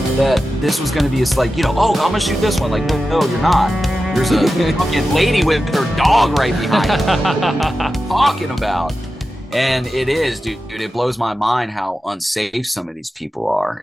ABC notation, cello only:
X:1
M:4/4
L:1/16
Q:1/4=95
K:G
V:1 name="Cello" clef=bass
C,2 z12 z2 | D,4 E,2 F,6 E,2 D,2 | D,3 E,3 D,6 z4 | z16 |
z16 |]